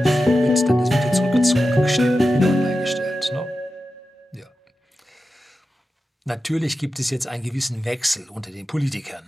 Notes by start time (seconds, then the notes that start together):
Already playing: B2 F#3 B3
0.05 D3 F#4 D5
0.26 B3 A4
0.48 B3
0.69 B2 F#4
0.91 D3 G#4 D5
1.12 F#3
1.34 B3
1.55 B2 C#5
1.77 D3 F#4
1.98 B3 B4
2.19 B3 F#4 D5
2.35 C#3
2.39 F#3 F#4 C#5
2.43 A3 C#4